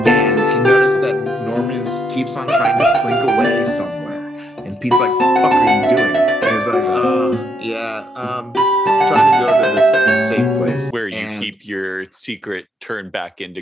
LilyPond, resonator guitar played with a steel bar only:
\new Staff \with { instrumentName = "Resonator guitar played with a steel bar" } { \time 12/8 \key g \major \tempo 4. = 66 a'8 a'8 g'2 r4 f''16 g''16 f''16 g''16 f''16 g''16 d''8~ | d''4. r8 b''8 a''16 fis''16 a''16 fis''16 e''16 d''16 e''16 d''16 d''4 r8 | r2 b''8 a''16 fis''16 a''16 fis''16 e''16 c''16 e''16 c''16 cis''4 r8 | }